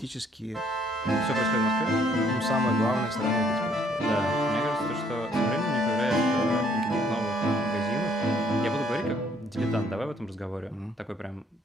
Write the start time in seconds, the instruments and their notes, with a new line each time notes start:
0.54 bandoneon A4 C5 E5
1.05 nylon-string guitar A2 E3 A3 C4 E4, cello G#3, string section A3 C4 E4, bandoneon C5 E5 G#5
1.34 cello A3, bandoneon C5 E5 A5
1.86 nylon-string guitar A2 E3 A3 C4 E4, string section A3 C4 E4, cello C4, bandoneon C6
2.12 nylon-string guitar A2 E3 A3 C4 E4, string section A3 C4 E4, cello B3, bandoneon E5 B5
2.27 cello A3, bandoneon A5
2.39 cello A3, bandoneon C5 E5 A5
2.66 nylon-string guitar A2 E3 A3 C4 E4, string section A3 C4 E4
2.92 cello G#3, bandoneon G#5
3.14 cello A3 B3, bandoneon B5
3.20 nylon-string guitar D3 A3 D4 F4, string section A3 D4 F4, bandoneon D5 F5 A5
3.59 cello F3, bandoneon F5
3.72 cello E3, bandoneon E5
3.99 nylon-string guitar D3 A3 D4 F4, cello D3, string section A3 D4 F4, bandoneon F4 A4 D5
4.25 nylon-string guitar D3 A3 D4 F4, string section A3 D4 F4
4.78 nylon-string guitar D3 A3 D4 F4, cello E3, string section A3 D4 F4, bandoneon A4 E5
5.31 nylon-string guitar E2 B2 D3 G#3 B3 E4, cello G#3, string section G#3 D4 E4, bandoneon G#5
5.35 bandoneon B4 D5
5.58 cello A3, bandoneon D5 A5
6.10 nylon-string guitar E2 B2 D3 G#3 B3 E4, string section G#3 D4 E4, cello C4, bandoneon G#5 C6
6.36 nylon-string guitar E2 B2 D3 G#3 B3 E4, string section G#3 D4 E4
6.49 cello B3, bandoneon B5
6.63 cello A3, bandoneon A5
6.88 nylon-string guitar E2 B2 D3 G#3 B3 E4, cello G#3, string section G#3 D4 E4, bandoneon B4 D5 G#5
7.41 nylon-string guitar A2 E3 A3 C4 E4, string section A3 C4 E4
8.21 nylon-string guitar A2 E3 A3 C4 E4, string section A3 C4 E4
8.48 nylon-string guitar A2 E3 A3 C4 E4, string section A3 C4 E4
9.01 nylon-string guitar E2 B2 D3 G#3 B3 E4, string section G#3 D4 E4
9.55 nylon-string guitar A2 E3 A3 C4 E4, cello E3, string section A3 C4 E4, bandoneon E5